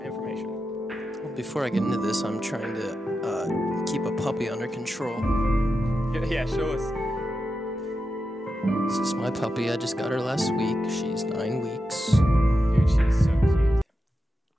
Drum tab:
HH |x-----------x-----------x-----------x-----------x-----------x-----------x-----------x-----x-----|x-----------x-----------x-----------x-----------x-----------x-----------x-----------x-----x-----|------------------------------------------------------------------------------------------------|------------------------------------------------------------------------------------------------|
CP |------------------------------------------------x-----------------------------------------------|------------------------------------------------x-----------------------------------------------|------------------------------------------------------------------------------------------------|------------------------------------------------------------------------------------------------|
BD |------------------------------------------------------------------------------------------------|------------------------------------------------------------------------------------------------|------------------------------------------------------------------------------------------------|------------------------------------------------------------------------------------------------|

HH |------------------------------------------------------------------------------------------------|------------------------------------------------------------------------------------------------|------------------------------------------------------------------------------------------------|x-----------x-----------x---x---x---x--x--x--x--x-----------x-----------x-----------x-----------|
CP |------------------------------------------------------------------------------------------------|------------------------------------------------------------------------------------------------|------------------------------------------------------------------------------------------------|------------------------------------------------x-----------------------------------------------|
BD |------------------------------------------------------------------------------------------------|------------------------------------------------------------------------------------------------|------------------------------------------------------------------------------------------------|o-----------------------------------o-----------------------o-----------o-----------------------|